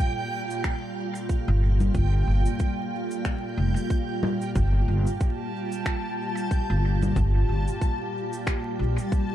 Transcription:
Already playing: ambient pad A#2 G3 F4 A4, synth texture G5
0.51 cabasa
0.64 finger snap, kick, cabasa
1.15 cabasa
1.29 kick, cabasa
1.48 upright bass G1
1.81 low conga, cabasa
1.94 upright bass G1, kick, cabasa
2.27 upright bass G1
2.46 cabasa
2.59 kick, cabasa
3.11 cabasa
3.25 finger snap, kick, cabasa
3.57 upright bass F1, ambient pad G4
3.77 cabasa
3.90 kick, cabasa
4.23 low conga
4.41 cabasa
4.55 upright bass G1, synth texture A5, kick, cabasa
4.88 upright bass G1
5.07 cabasa
5.21 kick, cabasa
5.72 cabasa
5.86 finger snap, kick, cabasa
6.37 cabasa
6.51 kick, cabasa
6.70 upright bass G1
7.03 low conga, cabasa
7.16 upright bass G1, kick, cabasa
7.49 upright bass G1
7.68 cabasa
7.81 kick, cabasa
8.33 cabasa
8.47 finger snap, kick, cabasa
8.79 upright bass A#1
8.98 cabasa
9.12 kick, cabasa

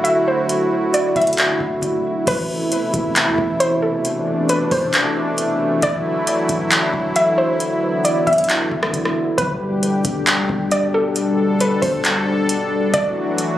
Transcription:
Already playing: 808-style bass D1, analog synth pad D3 F#3 A3 E4 F#4
0.04 synth pluck E5, closed hi-hat
0.28 synth pluck C5
0.49 closed hi-hat
0.94 synth pluck D5, closed hi-hat
1.16 808-style bass D1, synth pluck E5, kick, closed hi-hat
1.22 closed hi-hat
1.27 closed hi-hat
1.33 closed hi-hat
1.38 808-style bass C1, clap, closed hi-hat
1.60 808-style bass D1, kick
1.82 808-style bass D1, kick, closed hi-hat
2.27 808-style bass A1, analog synth pad B2 C3 E3 A3 E4, synth pluck B4, kick, closed hi-hat, crash
2.72 closed hi-hat
2.94 808-style bass A1, kick, closed hi-hat
3.16 clap, closed hi-hat
3.27 808-style bass E2
3.38 808-style bass A1, kick
3.60 synth pluck C5, closed hi-hat
3.82 synth pluck A4
4.05 analog synth pad D4, closed hi-hat
4.49 synth pluck B4, closed hi-hat
4.71 808-style bass A1, synth pluck C5, kick, open hi-hat
4.94 clap, closed hi-hat
5.38 closed hi-hat
5.82 808-style bass D1, analog synth pad D3 F#3 E4, synth pluck D5, kick, closed hi-hat
6.27 closed hi-hat
6.49 808-style bass D1, kick, closed hi-hat
6.71 clap, closed hi-hat
6.94 808-style bass D1, kick
7.16 synth pluck E5, closed hi-hat
7.38 synth pluck C5
7.60 analog synth pad B3, closed hi-hat
8.05 synth pluck D5, closed hi-hat
8.27 808-style bass D1, synth pluck E5, kick, closed hi-hat
8.33 closed hi-hat
8.38 closed hi-hat
8.44 closed hi-hat
8.49 808-style bass C1, clap, closed hi-hat
8.72 808-style bass D1, kick
8.83 cross-stick
8.93 808-style bass D1, kick, closed hi-hat
9.05 cross-stick
9.38 808-style bass G1, analog synth pad B2 G3 D4 G4, synth pluck B4, kick, closed hi-hat
9.83 closed hi-hat
10.05 808-style bass G1, kick, closed hi-hat
10.27 clap, closed hi-hat
10.38 808-style bass D2
10.49 808-style bass G1, kick
10.71 synth pluck D5, closed hi-hat
10.94 synth pluck A4
11.16 analog synth pad A4, closed hi-hat
11.60 synth pluck B4, closed hi-hat
11.82 808-style bass G1, synth pluck C5, kick, open hi-hat
12.05 clap, closed hi-hat
12.49 closed hi-hat
12.94 808-style bass D1, analog synth pad E3 F#3 A3 F#4, synth pluck D5, kick, closed hi-hat
13.38 closed hi-hat

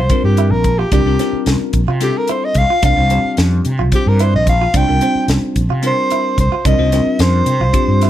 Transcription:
Already playing: clean electric guitar F4, soprano saxophone C5
0.10 tine electric piano G3 C4 D4 F4 A#4, kick, closed hi-hat
0.24 fretless electric bass G2, soprano saxophone G4
0.37 clean electric guitar E4, closed hi-hat
0.50 fretless electric bass A#1, soprano saxophone A#4
0.64 kick, closed hi-hat
0.79 clean electric guitar F4, soprano saxophone G4
0.91 fretless electric bass C2, tine electric piano G3 C4 D4 F4 A#4, clean electric guitar D4, soprano saxophone G4, kick, closed hi-hat
1.05 fretless electric bass C2, tine electric piano G3 C4 D4 F4 A#4
1.19 tine electric piano G3 C4 D4 F4 A#4, clean electric guitar C4, snare, closed hi-hat
1.33 muted fretless electric bass stroke
1.46 fretless electric bass C2, snare, closed hi-hat
1.60 muted fretless electric bass stroke
1.73 fretless electric bass A#1, kick, closed hi-hat
1.88 fretless electric bass C3, clean electric guitar F4
2.00 tine electric piano G3 C4 D4 F4 A4, soprano saxophone G4, snare, closed hi-hat
2.18 soprano saxophone A#4
2.28 clean electric guitar E4, soprano saxophone C5, closed hi-hat
2.45 soprano saxophone D#5
2.54 fretless electric bass C2, soprano saxophone F5, kick, closed hi-hat
2.69 clean electric guitar F4, muted fretless electric bass stroke
2.82 fretless electric bass C2, tine electric piano G3 C4 D4 F4 A#4, clean electric guitar D4, soprano saxophone F5, kick, closed hi-hat
2.95 fretless electric bass C2, tine electric piano G3 C4 D4 F4 C5
3.10 tine electric piano G3 C4 D4 F4 G4, clean electric guitar C4, closed hi-hat
3.24 muted fretless electric bass stroke
3.37 fretless electric bass F2, snare, closed hi-hat
3.65 fretless electric bass C3, closed hi-hat
3.79 fretless electric bass C2, clean electric guitar F4
3.92 tine electric piano G3 C4 D4 F4 C5, soprano saxophone G4, kick, closed hi-hat
4.06 fretless electric bass G2, soprano saxophone A#4
4.19 clean electric guitar E4, soprano saxophone C5, closed hi-hat
4.34 fretless electric bass A#1, soprano saxophone D#5
4.47 soprano saxophone F5, kick, closed hi-hat
4.62 clean electric guitar F4
4.74 fretless electric bass C2, tine electric piano G3 C4 D4 F4 C5, clean electric guitar D4, soprano saxophone G5, kick, closed hi-hat
4.88 fretless electric bass C2, tine electric piano G3 C4 D4 F4 A#4
5.01 tine electric piano G3 C4 D4 F4 C5, clean electric guitar C4, closed hi-hat
5.15 muted fretless electric bass stroke
5.28 fretless electric bass C2, snare, closed hi-hat
5.56 fretless electric bass A#1, kick, closed hi-hat
5.69 fretless electric bass C3, clean electric guitar F4
5.82 tine electric piano G3 C4 D4 F4 A#4, closed hi-hat
5.87 soprano saxophone C5
6.11 clean electric guitar E4, closed hi-hat
6.38 fretless electric bass C2, soprano saxophone C5, kick, closed hi-hat
6.52 clean electric guitar F4, muted fretless electric bass stroke
6.65 fretless electric bass C2, tine electric piano G3 C4 D4 F4 A#4, clean electric guitar D4, soprano saxophone D#5, kick, closed hi-hat
6.78 fretless electric bass C2, tine electric piano G3 C4 D4 F4 C5
6.92 tine electric piano G3 C4 D4 F4 A#4, clean electric guitar C4, snare, closed hi-hat
7.06 muted fretless electric bass stroke
7.19 fretless electric bass F2, soprano saxophone C5, snare, closed hi-hat
7.46 fretless electric bass C3, closed hi-hat
7.60 fretless electric bass C2, clean electric guitar F4
7.73 tine electric piano G3 C4 D4 F4 G4, kick, closed hi-hat
7.88 fretless electric bass G2
8.02 clean electric guitar E4, snare, closed hi-hat

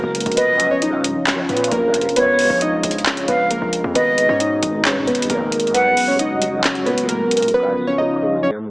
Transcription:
Already playing: analog synth pad C#3 F#3 G#3 F#4, synth keys A#3 A#4
0.04 808-style bass F#1
0.15 closed hi-hat
0.20 closed hi-hat
0.26 808-style bass A#1, closed hi-hat
0.32 closed hi-hat
0.37 analog synth pad F3 C#4 F4, synth keys B3 B4, flute D#5, closed hi-hat
0.60 closed hi-hat
0.71 synth keys C#4 C#5
0.82 synth keys D#4 D#5, closed hi-hat
1.04 closed hi-hat
1.27 synth keys C#4 C#5, clap, closed hi-hat
1.49 808-style bass A#2, synth keys B3 B4, closed hi-hat
1.57 closed hi-hat
1.64 closed hi-hat
1.71 808-style bass A#1, synth keys A#3 A#4, closed hi-hat
1.94 closed hi-hat
2.01 closed hi-hat
2.09 closed hi-hat
2.16 analog synth pad G#3, synth keys B3 B4, flute C#5, closed hi-hat
2.39 open hi-hat
2.50 808-style bass A#1, synth keys C#4 C#5
2.61 synth keys D#4 D#5, closed hi-hat
2.83 808-style bass A#1, closed hi-hat
2.91 closed hi-hat
2.98 closed hi-hat
3.06 synth keys C#4 C#5, clap, closed hi-hat
3.17 closed hi-hat
3.28 808-style bass A#1, synth keys B3 B4, flute F5, closed hi-hat
3.50 synth keys A#3 A#4, closed hi-hat
3.62 808-style bass A#1
3.73 closed hi-hat
3.84 808-style bass F2
3.95 808-style bass G#1, analog synth pad B2 D#4, synth keys B3 B4, flute D#5, closed hi-hat
4.18 closed hi-hat
4.29 808-style bass G#2, synth keys C#4 C#5
4.40 synth keys D#4 D#5, closed hi-hat
4.63 808-style bass G#1, closed hi-hat
4.85 synth keys C#4 C#5, clap, closed hi-hat
5.07 synth keys B3 B4, closed hi-hat
5.15 closed hi-hat
5.22 closed hi-hat
5.30 808-style bass G#1, synth keys A#3 A#4, closed hi-hat
5.52 closed hi-hat
5.60 closed hi-hat
5.67 closed hi-hat
5.74 analog synth pad C#3 F#3 F#4, synth keys B3 B4, flute F#5, closed hi-hat
5.97 open hi-hat
6.08 synth keys C#4 C#5
6.19 synth keys D#4 D#5, closed hi-hat
6.42 closed hi-hat
6.64 synth keys C#4 C#5, clap, closed hi-hat
6.75 closed hi-hat
6.86 synth keys B3 B4, closed hi-hat
6.98 closed hi-hat
7.09 synth keys A#3 A#4, closed hi-hat
7.31 closed hi-hat
7.37 closed hi-hat
7.42 closed hi-hat
7.48 closed hi-hat
7.54 analog synth pad C#3 F3 C#4 F4, synth keys B3 B4
7.87 synth keys C#4 C#5
7.98 synth keys D#4 D#5
8.43 synth keys C#4 C#5

